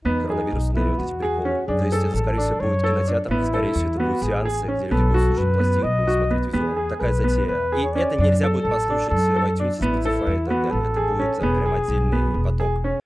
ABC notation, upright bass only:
X:1
M:7/8
L:1/8
Q:1/4=129
K:E
V:1 name="Upright bass" clef=bass
E,,2 B,,,2 E,,3 | F,,2 A,,,2 F,,3 | A,,,2 E,,2 A,,,3 | B,,,2 F,,2 B,,,3 |
E,,2 B,,,2 E,,3 | F,,2 A,,,2 F,,3 | A,,,2 E,,2 A,,,3 | E,,,2 B,,,2 E,,,3 |]